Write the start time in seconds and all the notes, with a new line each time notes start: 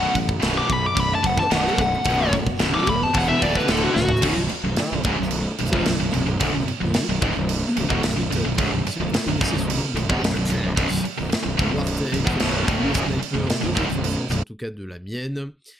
Already playing: B1 F#2 B2 F#5
0.13 A1 B1 F#2, kick, crash
0.29 kick
0.40 B0 B1 F#2 B2, snare, crash
0.58 D6
0.68 B1 F#2, kick, crash
0.73 B5
0.86 D6
0.95 B0 B1 F#2, kick, crash
1.00 B5
1.15 A5
1.22 F#1 B1 F#2, kick, crash
1.26 F#5
1.38 A5, kick
1.50 B0 B1 F#2 B2 F#5, snare, crash
1.78 B0 B1 F#2 F#5, kick, crash
2.04 B0 B1 F#2 B2, kick, crash
2.33 B1 F#2, kick, crash
2.47 kick
2.59 B0 B1 F#2 B2, snare, crash
2.74 D6
2.86 D#1 B1 F#2 B5, kick, crash
3.03 A5
3.13 E1 E2 B2 E3, kick, crash
3.18 F#5
3.29 E5
3.41 D1 E2 B2 E3 D5, kick, crash
3.55 B4, kick
3.68 D1 D2 A2 D3 A4, snare, crash
3.84 F#4
3.95 C#1 D2 A2 F#4, snare
4.09 floor tom
4.21 B0 B1 F#2, kick, crash
4.36 B0 B1 F#2
4.49 muted distorted electric guitar stroke, muted fingered electric bass stroke, crash
4.64 B0 B1 F#2
4.76 muted fingered electric bass stroke, muted distorted electric guitar stroke, snare, crash
4.92 B0 B1 F#2
5.03 C#1 C#2 G#2, kick, crash
5.17 B0 B1 F#2
5.31 crash
5.58 B0 B1 F#2, crash
5.73 E1 E2 B2, kick
5.86 B0 B1 F#2, snare, crash
5.99 B0 B1 F#2
6.13 B0 B1 F#2, crash
6.26 B0 B1 F#2
6.40 B0 B1 F#2, kick, crash
6.54 B0 B1 F#2
6.68 muted distorted electric guitar stroke, muted fingered electric bass stroke, crash
6.81 B0 B1 F#2
6.94 muted distorted electric guitar stroke, muted fingered electric bass stroke, snare, crash
7.09 B0 B1 F#2
7.21 C#1 C#2 G#2, kick, crash
7.35 B0 B1 F#2
7.49 crash
7.76 B0 B1 F#2, crash
7.88 E1 E2 B2, kick
8.03 B0 B1 F#2, snare, crash
8.16 B0 B1 F#2
8.30 B0 B1 F#2, crash
8.45 B0 B1 F#2
8.58 B0 B1 F#2, kick, crash
8.71 B0 B1 F#2
8.86 muted distorted electric guitar stroke, muted fingered electric bass stroke, crash
9.00 B0 B1 F#2
9.13 muted fingered electric bass stroke, muted distorted electric guitar stroke, snare, crash
9.27 B0 B1 F#2
9.40 C#1 C#2 G#2, kick, crash
9.54 B0 B1 F#2
9.70 crash
9.94 B0 B1 F#2, crash
10.09 E1 E2 B2, kick
10.22 B0 B1 F#2, snare, crash
10.36 B0 B1 F#2
10.49 B0 B1 F#2, crash
10.63 B0 B1 F#2
10.76 B0 B1 F#2, kick, crash
10.90 B0 B1 F#2
11.03 muted distorted electric guitar stroke, muted fingered electric bass stroke, crash
11.18 B0 B1 F#2
11.30 muted distorted electric guitar stroke, muted fingered electric bass stroke, snare, crash
11.43 B0 B1 F#2
11.57 C#1 C#2 G#2, kick, crash
11.71 B0 B1 F#2
11.87 crash
12.13 B0 B1 F#2, crash
12.25 E1 E2 B2, kick
12.39 B0 B1 F#2 B2, snare, crash
12.66 D1 D2 A2, kick, crash
12.80 F#1 F#2 C#3
12.93 B0 B1 F#2, kick, crash
13.07 B0 B1 F#2
13.20 muted distorted electric guitar stroke, muted fingered electric bass stroke, crash
13.34 B0 B1 F#2
13.48 muted distorted electric guitar stroke, muted fingered electric bass stroke, snare, crash
13.62 B0 B1 F#2
13.75 C#1 C#2 G#2, kick, crash
13.89 B0 B1 F#2
14.04 crash
14.30 B0 B1 F#2, crash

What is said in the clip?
On va parler d'un jeu qui, a été rapporté par le tweet de Anil B. le tweet de celui qu'on connaissait sous le nom de Wartech. Wartech, euh, le sniper de votre enfance, en tout cas de la mienne,